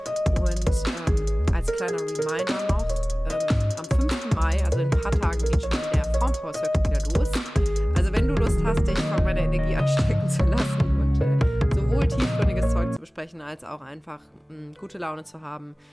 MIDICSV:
0, 0, Header, 1, 5, 480
1, 0, Start_track
1, 0, Key_signature, -6, "minor"
1, 0, Tempo, 405405
1, 67, Time_signature, 4, 2, 24, 8
1, 15352, End_track
2, 0, Start_track
2, 0, Title_t, "Felt piano"
2, 0, Program_c, 0, 0
2, 67, Note_on_c, 0, 75, 90
2, 519, Note_off_c, 0, 75, 0
2, 786, Note_on_c, 0, 71, 75
2, 989, Note_off_c, 0, 71, 0
2, 1268, Note_on_c, 0, 68, 77
2, 1945, Note_off_c, 0, 68, 0
2, 1988, Note_on_c, 0, 70, 99
2, 2190, Note_off_c, 0, 70, 0
2, 2227, Note_on_c, 0, 68, 83
2, 2566, Note_off_c, 0, 68, 0
2, 2587, Note_on_c, 0, 70, 87
2, 2790, Note_off_c, 0, 70, 0
2, 2828, Note_on_c, 0, 73, 77
2, 2929, Note_off_c, 0, 73, 0
2, 2947, Note_on_c, 0, 75, 86
2, 3399, Note_off_c, 0, 75, 0
2, 3427, Note_on_c, 0, 73, 64
2, 3879, Note_off_c, 0, 73, 0
2, 3908, Note_on_c, 0, 75, 96
2, 4359, Note_off_c, 0, 75, 0
2, 4627, Note_on_c, 0, 73, 86
2, 5540, Note_off_c, 0, 73, 0
2, 5589, Note_on_c, 0, 71, 80
2, 5791, Note_off_c, 0, 71, 0
2, 5828, Note_on_c, 0, 70, 105
2, 6031, Note_off_c, 0, 70, 0
2, 6070, Note_on_c, 0, 68, 81
2, 6407, Note_off_c, 0, 68, 0
2, 6428, Note_on_c, 0, 70, 75
2, 6630, Note_off_c, 0, 70, 0
2, 6666, Note_on_c, 0, 73, 76
2, 6768, Note_off_c, 0, 73, 0
2, 6786, Note_on_c, 0, 75, 88
2, 7238, Note_off_c, 0, 75, 0
2, 7268, Note_on_c, 0, 73, 81
2, 7719, Note_off_c, 0, 73, 0
2, 7746, Note_on_c, 0, 75, 92
2, 8198, Note_off_c, 0, 75, 0
2, 8466, Note_on_c, 0, 71, 77
2, 8669, Note_off_c, 0, 71, 0
2, 8949, Note_on_c, 0, 68, 81
2, 9625, Note_off_c, 0, 68, 0
2, 9668, Note_on_c, 0, 70, 94
2, 9871, Note_off_c, 0, 70, 0
2, 9907, Note_on_c, 0, 68, 85
2, 10246, Note_off_c, 0, 68, 0
2, 10267, Note_on_c, 0, 70, 87
2, 10470, Note_off_c, 0, 70, 0
2, 10509, Note_on_c, 0, 73, 75
2, 10610, Note_off_c, 0, 73, 0
2, 10628, Note_on_c, 0, 75, 85
2, 11079, Note_off_c, 0, 75, 0
2, 11108, Note_on_c, 0, 73, 64
2, 11559, Note_off_c, 0, 73, 0
2, 11589, Note_on_c, 0, 75, 99
2, 12040, Note_off_c, 0, 75, 0
2, 12309, Note_on_c, 0, 73, 87
2, 13221, Note_off_c, 0, 73, 0
2, 13269, Note_on_c, 0, 71, 80
2, 13471, Note_off_c, 0, 71, 0
2, 13508, Note_on_c, 0, 70, 108
2, 13711, Note_off_c, 0, 70, 0
2, 13750, Note_on_c, 0, 68, 81
2, 14087, Note_off_c, 0, 68, 0
2, 14108, Note_on_c, 0, 70, 77
2, 14311, Note_off_c, 0, 70, 0
2, 14347, Note_on_c, 0, 73, 72
2, 14449, Note_off_c, 0, 73, 0
2, 14467, Note_on_c, 0, 75, 89
2, 14918, Note_off_c, 0, 75, 0
2, 14948, Note_on_c, 0, 73, 82
2, 15352, Note_off_c, 0, 73, 0
2, 15352, End_track
3, 0, Start_track
3, 0, Title_t, "Clean electric guitar"
3, 0, Program_c, 1, 27
3, 9667, Note_on_c, 1, 51, 94
3, 9910, Note_on_c, 1, 54, 85
3, 10129, Note_off_c, 1, 51, 0
3, 10143, Note_on_c, 1, 51, 80
3, 10388, Note_on_c, 1, 58, 76
3, 10613, Note_off_c, 1, 51, 0
3, 10627, Note_on_c, 1, 51, 85
3, 10863, Note_on_c, 1, 63, 87
3, 11096, Note_off_c, 1, 51, 0
3, 11109, Note_off_c, 1, 54, 0
3, 11110, Note_on_c, 1, 51, 83
3, 11350, Note_on_c, 1, 75, 90
3, 11585, Note_off_c, 1, 63, 0
3, 11588, Note_off_c, 1, 58, 0
3, 11588, Note_on_c, 1, 49, 101
3, 11589, Note_off_c, 1, 51, 0
3, 11589, Note_off_c, 1, 75, 0
3, 11827, Note_on_c, 1, 53, 86
3, 12059, Note_off_c, 1, 49, 0
3, 12073, Note_on_c, 1, 49, 85
3, 12310, Note_on_c, 1, 56, 90
3, 12535, Note_off_c, 1, 49, 0
3, 12550, Note_on_c, 1, 49, 85
3, 12785, Note_on_c, 1, 61, 83
3, 13012, Note_off_c, 1, 49, 0
3, 13026, Note_on_c, 1, 49, 82
3, 13027, Note_off_c, 1, 53, 0
3, 13269, Note_on_c, 1, 73, 89
3, 13504, Note_off_c, 1, 49, 0
3, 13506, Note_off_c, 1, 61, 0
3, 13508, Note_off_c, 1, 73, 0
3, 13509, Note_off_c, 1, 56, 0
3, 13509, Note_on_c, 1, 46, 93
3, 13750, Note_on_c, 1, 49, 83
3, 13976, Note_off_c, 1, 46, 0
3, 13990, Note_on_c, 1, 46, 89
3, 14230, Note_on_c, 1, 53, 86
3, 14453, Note_off_c, 1, 46, 0
3, 14467, Note_on_c, 1, 46, 84
3, 14709, Note_on_c, 1, 58, 86
3, 14935, Note_off_c, 1, 46, 0
3, 14944, Note_off_c, 1, 49, 0
3, 14949, Note_on_c, 1, 46, 76
3, 15190, Note_on_c, 1, 61, 83
3, 15352, Note_off_c, 1, 46, 0
3, 15352, Note_off_c, 1, 53, 0
3, 15352, Note_off_c, 1, 58, 0
3, 15352, Note_off_c, 1, 61, 0
3, 15352, End_track
4, 0, Start_track
4, 0, Title_t, "808-style bass"
4, 0, Program_c, 2, 38
4, 308, Note_on_c, 2, 32, 100
4, 769, Note_off_c, 2, 32, 0
4, 788, Note_on_c, 2, 32, 103
4, 1018, Note_off_c, 2, 32, 0
4, 1267, Note_on_c, 2, 32, 107
4, 1627, Note_on_c, 2, 39, 101
4, 1645, Note_off_c, 2, 32, 0
4, 1742, Note_off_c, 2, 39, 0
4, 1748, Note_on_c, 2, 27, 107
4, 1978, Note_off_c, 2, 27, 0
4, 3187, Note_on_c, 2, 27, 107
4, 3879, Note_off_c, 2, 27, 0
4, 4147, Note_on_c, 2, 44, 100
4, 4378, Note_off_c, 2, 44, 0
4, 4628, Note_on_c, 2, 35, 103
4, 4858, Note_off_c, 2, 35, 0
4, 5107, Note_on_c, 2, 37, 105
4, 5588, Note_on_c, 2, 49, 104
4, 5606, Note_off_c, 2, 37, 0
4, 5816, Note_off_c, 2, 49, 0
4, 5828, Note_on_c, 2, 34, 114
4, 6058, Note_off_c, 2, 34, 0
4, 6068, Note_on_c, 2, 34, 101
4, 6528, Note_off_c, 2, 34, 0
4, 6547, Note_on_c, 2, 34, 100
4, 6778, Note_off_c, 2, 34, 0
4, 7027, Note_on_c, 2, 34, 106
4, 7488, Note_off_c, 2, 34, 0
4, 7987, Note_on_c, 2, 32, 101
4, 8448, Note_off_c, 2, 32, 0
4, 8467, Note_on_c, 2, 32, 101
4, 8698, Note_off_c, 2, 32, 0
4, 8947, Note_on_c, 2, 32, 110
4, 9307, Note_on_c, 2, 39, 100
4, 9325, Note_off_c, 2, 32, 0
4, 9421, Note_off_c, 2, 39, 0
4, 9427, Note_on_c, 2, 32, 103
4, 9658, Note_off_c, 2, 32, 0
4, 9667, Note_on_c, 2, 27, 111
4, 9898, Note_off_c, 2, 27, 0
4, 9907, Note_on_c, 2, 27, 105
4, 10022, Note_off_c, 2, 27, 0
4, 10027, Note_on_c, 2, 27, 105
4, 10373, Note_off_c, 2, 27, 0
4, 10387, Note_on_c, 2, 27, 101
4, 10618, Note_off_c, 2, 27, 0
4, 10867, Note_on_c, 2, 27, 108
4, 11559, Note_off_c, 2, 27, 0
4, 11828, Note_on_c, 2, 44, 101
4, 12058, Note_off_c, 2, 44, 0
4, 12308, Note_on_c, 2, 35, 106
4, 12538, Note_off_c, 2, 35, 0
4, 12788, Note_on_c, 2, 37, 113
4, 13268, Note_on_c, 2, 49, 101
4, 13286, Note_off_c, 2, 37, 0
4, 13496, Note_off_c, 2, 49, 0
4, 13509, Note_on_c, 2, 34, 110
4, 13739, Note_off_c, 2, 34, 0
4, 13748, Note_on_c, 2, 34, 101
4, 14209, Note_off_c, 2, 34, 0
4, 14228, Note_on_c, 2, 34, 101
4, 14458, Note_off_c, 2, 34, 0
4, 14708, Note_on_c, 2, 34, 102
4, 15168, Note_off_c, 2, 34, 0
4, 15352, End_track
5, 0, Start_track
5, 0, Title_t, "Drums"
5, 68, Note_on_c, 9, 42, 80
5, 186, Note_off_c, 9, 42, 0
5, 191, Note_on_c, 9, 42, 67
5, 308, Note_on_c, 9, 36, 90
5, 310, Note_off_c, 9, 42, 0
5, 310, Note_on_c, 9, 42, 77
5, 426, Note_off_c, 9, 36, 0
5, 428, Note_off_c, 9, 42, 0
5, 428, Note_on_c, 9, 36, 86
5, 428, Note_on_c, 9, 42, 59
5, 546, Note_off_c, 9, 36, 0
5, 547, Note_off_c, 9, 42, 0
5, 548, Note_on_c, 9, 42, 72
5, 608, Note_off_c, 9, 42, 0
5, 608, Note_on_c, 9, 42, 73
5, 668, Note_off_c, 9, 42, 0
5, 668, Note_on_c, 9, 42, 74
5, 728, Note_off_c, 9, 42, 0
5, 728, Note_on_c, 9, 42, 72
5, 787, Note_off_c, 9, 42, 0
5, 787, Note_on_c, 9, 42, 89
5, 788, Note_on_c, 9, 36, 86
5, 906, Note_off_c, 9, 36, 0
5, 906, Note_off_c, 9, 42, 0
5, 908, Note_on_c, 9, 42, 50
5, 1025, Note_on_c, 9, 39, 96
5, 1026, Note_off_c, 9, 42, 0
5, 1028, Note_on_c, 9, 38, 118
5, 1029, Note_on_c, 9, 42, 77
5, 1144, Note_off_c, 9, 39, 0
5, 1146, Note_off_c, 9, 38, 0
5, 1148, Note_off_c, 9, 42, 0
5, 1150, Note_on_c, 9, 42, 48
5, 1268, Note_off_c, 9, 42, 0
5, 1268, Note_on_c, 9, 36, 91
5, 1269, Note_on_c, 9, 42, 77
5, 1386, Note_off_c, 9, 36, 0
5, 1387, Note_off_c, 9, 42, 0
5, 1387, Note_on_c, 9, 42, 60
5, 1506, Note_off_c, 9, 42, 0
5, 1508, Note_on_c, 9, 42, 62
5, 1627, Note_off_c, 9, 42, 0
5, 1748, Note_on_c, 9, 36, 88
5, 1748, Note_on_c, 9, 42, 84
5, 1866, Note_off_c, 9, 36, 0
5, 1866, Note_off_c, 9, 42, 0
5, 1987, Note_on_c, 9, 42, 78
5, 2106, Note_off_c, 9, 42, 0
5, 2111, Note_on_c, 9, 42, 64
5, 2229, Note_off_c, 9, 42, 0
5, 2229, Note_on_c, 9, 42, 76
5, 2348, Note_off_c, 9, 42, 0
5, 2348, Note_on_c, 9, 42, 58
5, 2466, Note_off_c, 9, 42, 0
5, 2467, Note_on_c, 9, 42, 72
5, 2547, Note_off_c, 9, 42, 0
5, 2547, Note_on_c, 9, 42, 72
5, 2627, Note_off_c, 9, 42, 0
5, 2627, Note_on_c, 9, 42, 75
5, 2707, Note_off_c, 9, 42, 0
5, 2707, Note_on_c, 9, 42, 89
5, 2825, Note_off_c, 9, 42, 0
5, 2827, Note_on_c, 9, 42, 49
5, 2944, Note_on_c, 9, 39, 96
5, 2945, Note_off_c, 9, 42, 0
5, 2947, Note_on_c, 9, 38, 120
5, 2949, Note_on_c, 9, 42, 79
5, 3063, Note_off_c, 9, 39, 0
5, 3065, Note_off_c, 9, 38, 0
5, 3067, Note_off_c, 9, 42, 0
5, 3069, Note_on_c, 9, 42, 49
5, 3187, Note_on_c, 9, 36, 89
5, 3188, Note_off_c, 9, 42, 0
5, 3189, Note_on_c, 9, 42, 78
5, 3306, Note_off_c, 9, 36, 0
5, 3307, Note_off_c, 9, 42, 0
5, 3307, Note_on_c, 9, 42, 58
5, 3426, Note_off_c, 9, 42, 0
5, 3428, Note_on_c, 9, 42, 64
5, 3508, Note_off_c, 9, 42, 0
5, 3508, Note_on_c, 9, 42, 50
5, 3588, Note_off_c, 9, 42, 0
5, 3588, Note_on_c, 9, 42, 39
5, 3668, Note_off_c, 9, 42, 0
5, 3668, Note_on_c, 9, 42, 81
5, 3786, Note_off_c, 9, 42, 0
5, 3907, Note_on_c, 9, 42, 81
5, 4026, Note_off_c, 9, 42, 0
5, 4031, Note_on_c, 9, 42, 65
5, 4144, Note_on_c, 9, 39, 76
5, 4147, Note_on_c, 9, 36, 93
5, 4147, Note_on_c, 9, 38, 100
5, 4149, Note_off_c, 9, 42, 0
5, 4149, Note_on_c, 9, 42, 75
5, 4263, Note_off_c, 9, 39, 0
5, 4265, Note_off_c, 9, 38, 0
5, 4266, Note_off_c, 9, 36, 0
5, 4267, Note_off_c, 9, 42, 0
5, 4268, Note_on_c, 9, 42, 58
5, 4386, Note_off_c, 9, 42, 0
5, 4387, Note_on_c, 9, 42, 70
5, 4468, Note_off_c, 9, 42, 0
5, 4468, Note_on_c, 9, 42, 73
5, 4548, Note_off_c, 9, 42, 0
5, 4548, Note_on_c, 9, 42, 75
5, 4627, Note_off_c, 9, 42, 0
5, 4627, Note_on_c, 9, 36, 86
5, 4627, Note_on_c, 9, 42, 88
5, 4745, Note_off_c, 9, 42, 0
5, 4746, Note_off_c, 9, 36, 0
5, 4747, Note_on_c, 9, 42, 49
5, 4865, Note_on_c, 9, 39, 96
5, 4866, Note_off_c, 9, 42, 0
5, 4867, Note_on_c, 9, 38, 119
5, 4869, Note_on_c, 9, 42, 81
5, 4983, Note_off_c, 9, 39, 0
5, 4986, Note_off_c, 9, 38, 0
5, 4987, Note_off_c, 9, 42, 0
5, 4989, Note_on_c, 9, 42, 50
5, 5107, Note_on_c, 9, 36, 87
5, 5108, Note_off_c, 9, 42, 0
5, 5109, Note_on_c, 9, 42, 78
5, 5226, Note_off_c, 9, 36, 0
5, 5227, Note_off_c, 9, 42, 0
5, 5227, Note_on_c, 9, 42, 60
5, 5346, Note_off_c, 9, 42, 0
5, 5348, Note_on_c, 9, 42, 63
5, 5427, Note_off_c, 9, 42, 0
5, 5427, Note_on_c, 9, 42, 49
5, 5508, Note_off_c, 9, 42, 0
5, 5508, Note_on_c, 9, 42, 39
5, 5588, Note_off_c, 9, 42, 0
5, 5588, Note_on_c, 9, 42, 82
5, 5706, Note_off_c, 9, 42, 0
5, 5827, Note_on_c, 9, 42, 78
5, 5828, Note_on_c, 9, 36, 122
5, 5946, Note_off_c, 9, 36, 0
5, 5946, Note_off_c, 9, 42, 0
5, 5951, Note_on_c, 9, 42, 67
5, 6068, Note_on_c, 9, 36, 90
5, 6069, Note_off_c, 9, 42, 0
5, 6069, Note_on_c, 9, 42, 78
5, 6186, Note_off_c, 9, 36, 0
5, 6187, Note_off_c, 9, 42, 0
5, 6188, Note_on_c, 9, 36, 86
5, 6188, Note_on_c, 9, 42, 58
5, 6306, Note_off_c, 9, 36, 0
5, 6306, Note_off_c, 9, 42, 0
5, 6308, Note_on_c, 9, 42, 74
5, 6388, Note_off_c, 9, 42, 0
5, 6388, Note_on_c, 9, 42, 72
5, 6467, Note_off_c, 9, 42, 0
5, 6467, Note_on_c, 9, 42, 74
5, 6546, Note_off_c, 9, 42, 0
5, 6546, Note_on_c, 9, 42, 88
5, 6547, Note_on_c, 9, 36, 85
5, 6665, Note_off_c, 9, 42, 0
5, 6666, Note_off_c, 9, 36, 0
5, 6667, Note_on_c, 9, 42, 49
5, 6784, Note_on_c, 9, 39, 96
5, 6785, Note_off_c, 9, 42, 0
5, 6787, Note_on_c, 9, 38, 120
5, 6788, Note_on_c, 9, 42, 77
5, 6903, Note_off_c, 9, 39, 0
5, 6905, Note_off_c, 9, 38, 0
5, 6907, Note_off_c, 9, 42, 0
5, 6909, Note_on_c, 9, 42, 48
5, 7027, Note_off_c, 9, 42, 0
5, 7027, Note_on_c, 9, 36, 87
5, 7029, Note_on_c, 9, 42, 77
5, 7146, Note_off_c, 9, 36, 0
5, 7147, Note_off_c, 9, 42, 0
5, 7147, Note_on_c, 9, 42, 61
5, 7266, Note_off_c, 9, 42, 0
5, 7268, Note_on_c, 9, 42, 63
5, 7348, Note_off_c, 9, 42, 0
5, 7348, Note_on_c, 9, 42, 50
5, 7428, Note_off_c, 9, 42, 0
5, 7428, Note_on_c, 9, 42, 38
5, 7508, Note_off_c, 9, 42, 0
5, 7508, Note_on_c, 9, 42, 79
5, 7626, Note_off_c, 9, 42, 0
5, 7747, Note_on_c, 9, 42, 80
5, 7865, Note_off_c, 9, 42, 0
5, 7871, Note_on_c, 9, 42, 65
5, 7987, Note_on_c, 9, 36, 91
5, 7989, Note_off_c, 9, 42, 0
5, 7989, Note_on_c, 9, 42, 75
5, 8106, Note_off_c, 9, 36, 0
5, 8107, Note_off_c, 9, 42, 0
5, 8107, Note_on_c, 9, 36, 86
5, 8108, Note_on_c, 9, 42, 59
5, 8226, Note_off_c, 9, 36, 0
5, 8226, Note_off_c, 9, 42, 0
5, 8227, Note_on_c, 9, 42, 74
5, 8287, Note_off_c, 9, 42, 0
5, 8287, Note_on_c, 9, 42, 74
5, 8347, Note_off_c, 9, 42, 0
5, 8347, Note_on_c, 9, 42, 75
5, 8407, Note_off_c, 9, 42, 0
5, 8407, Note_on_c, 9, 42, 74
5, 8466, Note_off_c, 9, 42, 0
5, 8466, Note_on_c, 9, 42, 87
5, 8467, Note_on_c, 9, 36, 88
5, 8585, Note_off_c, 9, 36, 0
5, 8585, Note_off_c, 9, 42, 0
5, 8587, Note_on_c, 9, 42, 49
5, 8704, Note_on_c, 9, 39, 95
5, 8705, Note_off_c, 9, 42, 0
5, 8706, Note_on_c, 9, 38, 118
5, 8708, Note_on_c, 9, 42, 79
5, 8822, Note_off_c, 9, 39, 0
5, 8825, Note_off_c, 9, 38, 0
5, 8826, Note_off_c, 9, 42, 0
5, 8828, Note_on_c, 9, 42, 50
5, 8947, Note_off_c, 9, 42, 0
5, 8947, Note_on_c, 9, 36, 89
5, 8948, Note_on_c, 9, 42, 77
5, 9065, Note_off_c, 9, 36, 0
5, 9066, Note_off_c, 9, 42, 0
5, 9066, Note_on_c, 9, 42, 61
5, 9184, Note_off_c, 9, 42, 0
5, 9187, Note_on_c, 9, 42, 62
5, 9305, Note_off_c, 9, 42, 0
5, 9427, Note_on_c, 9, 36, 90
5, 9427, Note_on_c, 9, 42, 81
5, 9545, Note_off_c, 9, 42, 0
5, 9546, Note_off_c, 9, 36, 0
5, 9667, Note_on_c, 9, 36, 127
5, 9786, Note_off_c, 9, 36, 0
5, 9907, Note_on_c, 9, 36, 87
5, 10025, Note_off_c, 9, 36, 0
5, 10027, Note_on_c, 9, 36, 84
5, 10145, Note_off_c, 9, 36, 0
5, 10387, Note_on_c, 9, 36, 89
5, 10505, Note_off_c, 9, 36, 0
5, 10625, Note_on_c, 9, 39, 97
5, 10627, Note_on_c, 9, 38, 120
5, 10743, Note_off_c, 9, 39, 0
5, 10746, Note_off_c, 9, 38, 0
5, 10867, Note_on_c, 9, 36, 86
5, 10985, Note_off_c, 9, 36, 0
5, 11825, Note_on_c, 9, 39, 78
5, 11828, Note_on_c, 9, 36, 92
5, 11828, Note_on_c, 9, 38, 95
5, 11943, Note_off_c, 9, 39, 0
5, 11946, Note_off_c, 9, 36, 0
5, 11946, Note_off_c, 9, 38, 0
5, 12308, Note_on_c, 9, 36, 89
5, 12426, Note_off_c, 9, 36, 0
5, 12544, Note_on_c, 9, 39, 92
5, 12547, Note_on_c, 9, 38, 118
5, 12663, Note_off_c, 9, 39, 0
5, 12665, Note_off_c, 9, 38, 0
5, 12788, Note_on_c, 9, 36, 87
5, 12906, Note_off_c, 9, 36, 0
5, 13508, Note_on_c, 9, 36, 123
5, 13627, Note_off_c, 9, 36, 0
5, 13748, Note_on_c, 9, 36, 90
5, 13866, Note_off_c, 9, 36, 0
5, 13868, Note_on_c, 9, 36, 86
5, 13987, Note_off_c, 9, 36, 0
5, 14228, Note_on_c, 9, 36, 89
5, 14346, Note_off_c, 9, 36, 0
5, 14465, Note_on_c, 9, 39, 95
5, 14467, Note_on_c, 9, 38, 121
5, 14583, Note_off_c, 9, 39, 0
5, 14586, Note_off_c, 9, 38, 0
5, 14708, Note_on_c, 9, 36, 88
5, 14826, Note_off_c, 9, 36, 0
5, 15352, End_track
0, 0, End_of_file